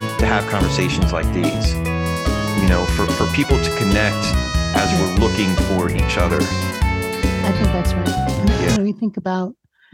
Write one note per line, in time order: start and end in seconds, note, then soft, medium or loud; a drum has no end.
0.00 0.17 A2 medium
0.00 0.60 E3 medium
0.00 0.17 C#4 medium
0.00 1.03 E4 medium
0.00 0.22 G#4 medium
0.00 0.19 B4 medium
0.00 0.21 C#5 medium
0.09 closed hi-hat medium
0.19 1.62 A2 medium
0.19 0.36 A2 medium
0.19 0.60 A4 medium
0.19 1.02 A4 medium
0.19 kick loud
0.19 closed hi-hat medium
0.40 0.82 C#4 medium
0.40 closed hi-hat medium
0.50 closed hi-hat medium
0.60 0.93 C#3 medium
0.60 1.64 E3 medium
0.60 0.80 B4 medium
0.60 kick medium
0.60 snare loud
0.60 closed hi-hat medium
0.80 1.63 C#4 medium
0.80 1.02 C#5 medium
0.80 closed hi-hat medium
0.91 1.08 E2 medium
1.02 2.47 E4 medium
1.02 1.43 D#5 medium
1.02 kick loud
1.02 closed hi-hat medium
1.23 1.47 A2 medium
1.23 1.42 C#3 medium
1.23 kick medium
1.23 closed hi-hat medium
1.43 1.64 D#3 medium
1.43 1.64 E5 medium
1.43 snare loud
1.43 closed hi-hat medium
1.54 1.62 A2 medium
1.64 2.14 E2 medium
1.64 3.28 E3 medium
1.64 1.85 B4 medium
1.64 kick loud
1.64 closed hi-hat medium
1.75 closed hi-hat medium
1.85 2.25 B3 medium
1.85 2.27 B4 medium
1.85 2.71 C#5 medium
1.85 closed hi-hat medium
2.05 3.08 G#3 medium
2.05 closed hi-hat medium
2.16 closed hi-hat medium
2.25 2.59 G#2 medium
2.25 2.88 B3 medium
2.25 2.47 D#5 medium
2.25 kick medium
2.25 snare loud
2.25 closed hi-hat medium
2.47 3.33 D#4 medium
2.47 2.67 A4 medium
2.47 closed hi-hat medium
2.57 2.74 B1 medium
2.57 closed hi-hat medium
2.67 4.14 F#4 medium
2.67 3.09 B4 medium
2.67 3.08 B4 medium
2.67 kick loud
2.67 closed hi-hat medium
2.88 3.13 E2 medium
2.88 3.28 B3 medium
2.88 kick medium
2.88 closed hi-hat medium
2.99 closed hi-hat medium
3.08 3.28 G#3 medium
3.08 3.45 B4 medium
3.08 3.29 C#5 medium
3.08 snare loud
3.08 closed hi-hat medium
3.20 3.36 E2 medium
3.29 4.95 E3 medium
3.29 3.50 B4 medium
3.29 closed hi-hat medium
3.40 3.53 F#5 medium
3.40 closed hi-hat medium
3.49 3.67 E2 medium
3.49 3.92 G#4 medium
3.49 4.36 E5 loud
3.49 kick loud
3.49 closed hi-hat medium
3.71 4.73 E4 medium
3.71 closed hi-hat medium
3.81 closed hi-hat medium
3.91 4.25 G#2 loud
3.91 4.53 G#4 medium
3.91 4.11 B4 medium
3.91 kick medium
3.91 snare loud
3.91 closed hi-hat medium
4.04 snare soft
4.11 4.33 B4 medium
4.11 4.32 C#5 medium
4.11 closed hi-hat medium
4.24 4.40 B1 medium
4.32 4.93 B4 medium
4.32 4.74 D#5 medium
4.32 4.75 D#5 loud
4.32 kick loud
4.32 closed hi-hat medium
4.54 4.79 E2 medium
4.54 4.93 G#4 medium
4.54 kick medium
4.54 closed hi-hat medium
4.74 4.93 E4 medium
4.74 5.19 D#5 loud
4.74 4.95 F#5 medium
4.74 snare loud
4.74 closed hi-hat medium
4.85 5.02 E2 medium
4.95 5.17 E3 medium
4.95 5.16 C#5 medium
4.95 closed hi-hat medium
5.06 closed hi-hat medium
5.16 6.79 F#2 medium
5.16 5.33 F#2 loud
5.16 5.58 A4 medium
5.16 5.79 B4 medium
5.16 kick loud
5.16 closed hi-hat medium
5.37 5.79 C4 medium
5.37 closed hi-hat medium
5.49 closed hi-hat medium
5.58 5.89 F#2 medium
5.58 6.41 A3 medium
5.58 5.79 D5 medium
5.58 kick medium
5.58 snare loud
5.58 closed hi-hat medium
5.78 6.41 C4 medium
5.78 5.98 A4 medium
5.78 closed hi-hat medium
5.88 6.05 A1 medium
5.88 closed hi-hat medium
5.98 6.20 F#4 medium
5.98 6.31 A4 medium
5.98 6.39 B4 medium
5.98 kick loud
5.98 closed hi-hat medium
6.20 6.45 F#2 medium
6.20 7.16 F#4 medium
6.20 kick medium
6.20 closed hi-hat medium
6.30 6.39 C5 medium
6.30 closed hi-hat medium
6.40 6.51 A3 medium
6.40 6.61 C5 medium
6.40 6.69 C5 medium
6.40 snare loud
6.40 closed hi-hat medium
6.51 6.67 F#2 medium
6.51 6.82 C4 soft
6.61 7.03 A3 medium
6.61 6.81 B4 medium
6.61 closed hi-hat medium
6.72 6.83 B4 medium
6.72 closed hi-hat medium
6.81 8.47 F#2 medium
6.81 6.98 F#2 loud
6.81 7.23 A4 medium
6.81 8.06 A4 medium
6.81 kick loud
6.81 closed hi-hat medium
7.02 7.13 A3 medium
7.02 closed hi-hat medium
7.13 7.44 C4 medium
7.13 closed hi-hat medium
7.23 7.56 F#2 medium
7.23 7.43 A3 medium
7.23 7.43 B4 medium
7.23 kick medium
7.23 snare loud
7.23 closed hi-hat medium
7.44 7.55 A3 medium
7.44 7.65 C5 medium
7.44 closed hi-hat medium
7.55 7.71 A1 medium
7.55 8.05 C4 medium
7.64 7.84 F#4 medium
7.64 8.05 D5 medium
7.64 kick loud
7.64 closed hi-hat medium
7.85 8.10 F#2 medium
7.85 8.45 F#4 medium
7.85 kick medium
7.85 closed hi-hat medium
8.06 8.45 C4 medium
8.06 8.27 F#5 medium
8.06 snare loud
8.06 closed hi-hat medium
8.17 8.33 C2 loud
8.27 8.45 A3 medium
8.27 8.47 C5 medium
8.27 snare medium
8.37 floor tom medium
8.47 8.55 B1 loud
8.47 8.76 B2 medium
8.47 8.67 F#3 medium
8.47 8.76 A3 medium
8.47 8.67 B3 medium
8.47 8.67 D#4 medium
8.47 8.68 G#4 medium
8.47 8.67 A4 medium
8.47 kick loud
8.47 crash loud
8.68 8.76 B1 medium
8.68 8.76 C#4 medium
8.68 8.76 G#4 medium
8.68 8.76 B4 medium
8.68 muted overdriven electric guitar stroke soft
8.68 closed hi-hat medium